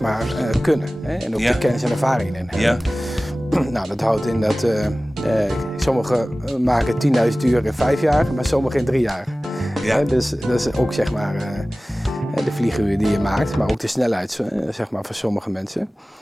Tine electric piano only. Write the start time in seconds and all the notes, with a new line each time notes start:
Already playing: G3 C4 F4 C5
0.21 D3 G3 C4 F4 A4
1.54 D3 G3 C4 F4 C5
1.86 D3 G3 C4 F4 B4
2.52 D3 G3 C4 F4 B4
2.86 D3 G3 C4 F4 B4
4.17 D3 G3 C4 F4 A4
4.51 D3 G3 C4 F4 C5
5.16 D3 G3 C4 F4 A4
5.50 D3 G3 C4 F4 A4
6.82 D3 G3 C4 F4 A4
7.14 D3 G3 C4 F4 A4
7.80 D3 G3 C4 F4 A4
8.13 D3 G3 C4 F4 C5
9.44 D3 G3 C4 F4 A4
9.77 D3 G3 C4 F4 B4
10.43 D3 G3 C4 F4 B4
10.76 D3 G3 C4 F4 C5
12.06 D3 G3 C4 F4 G4 A5
12.39 D3 G3 C4 F4 A4 G5
12.71 F5
13.04 D3 G3 C4 F4 A4 E5
13.21 D5
13.36 D3 G3 C4 F4 A4 B4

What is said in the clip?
maar, kunnen. Hè? En ook de kennis en ervaring in hebben. Ja. nou, dat houdt in dat uh, uh, sommigen maken 10.000 uur in vijf jaar, maar sommigen in drie jaar. Ja. dus dat is ook zeg maar de vlieguur die je maakt, maar ook de snelheid zeg maar, van sommige mensen.